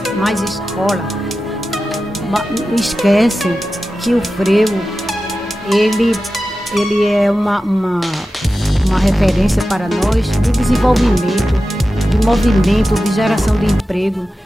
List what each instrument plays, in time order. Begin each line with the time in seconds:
Already playing: ambient pad G#3 E4 G#4, riser
0.05 ambient pad G#2 C#3, synth pluck B4, closed hi-hat
0.26 closed hi-hat
0.37 shaker
0.47 closed hi-hat
0.68 closed hi-hat
0.89 closed hi-hat
1.10 closed hi-hat
1.31 closed hi-hat
1.63 closed hi-hat
1.73 ambient pad B2 F#3 D#4, synth pluck D#5, closed hi-hat
1.94 closed hi-hat
2.15 closed hi-hat
2.36 synth pluck D#5, closed hi-hat
2.57 closed hi-hat
2.78 closed hi-hat, shaker
2.89 shaker
2.99 synth pluck B4, closed hi-hat
3.31 closed hi-hat, shaker
3.41 ambient pad G#2 C#3 G#3 E4, synth pluck C#5, closed hi-hat
3.62 closed hi-hat
3.73 shaker
3.83 closed hi-hat
4.04 closed hi-hat
4.25 closed hi-hat
4.46 closed hi-hat
4.67 closed hi-hat
4.99 closed hi-hat
5.09 ambient pad B2 G#4, synth pluck G#5, closed hi-hat
5.30 closed hi-hat
5.51 closed hi-hat
5.72 synth pluck B5, closed hi-hat
5.93 closed hi-hat
6.14 closed hi-hat, shaker
6.25 shaker
6.35 synth pluck B5, closed hi-hat
6.67 closed hi-hat, shaker
6.77 synth pluck C#6
8.02 snare
8.14 snare
8.35 snare
8.44 wobble bass G#1, ambient pad D#3 G#3 B3 G#4, kick, closed hi-hat, crash
8.65 closed hi-hat
8.77 kick
8.86 wobble bass G1, closed hi-hat
8.98 snare
9.07 wobble bass G#1, closed hi-hat
9.28 snare, closed hi-hat
9.49 wobble bass G#1, closed hi-hat, shaker
9.60 supersaw synth G#3 D#4 G#4, shaker
9.70 closed hi-hat
9.91 supersaw synth G#3 D#4 G#4
10.02 wobble bass A#1, closed hi-hat, shaker
10.12 wobble bass G#1, kick, closed hi-hat
10.33 closed hi-hat
10.44 kick, shaker
10.54 closed hi-hat
10.75 wobble bass G#1, supersaw synth G#3 D#4 G#4, closed hi-hat
10.96 wobble bass G#1, snare, closed hi-hat
11.17 closed hi-hat
11.28 snare
11.38 wobble bass B1, closed hi-hat, shaker
11.49 kick
11.70 closed hi-hat
11.80 wobble bass G#1, kick, closed hi-hat
12.01 closed hi-hat
12.12 kick
12.22 closed hi-hat
12.33 snare
12.43 wobble bass G#1, closed hi-hat
12.64 snare, closed hi-hat
12.85 wobble bass G#1, closed hi-hat, shaker
12.96 supersaw synth G#3 D#4 G#4, shaker
13.06 closed hi-hat
13.27 supersaw synth G#3 D#4 G#4
13.38 wobble bass A#1, closed hi-hat, shaker
13.48 wobble bass G#1, kick, closed hi-hat
13.69 closed hi-hat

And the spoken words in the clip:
mais escola, esquecem que o frevo ele ele é uma, uma, uma referência para nós de desenvolvimento, de movimento, de geração de emprego.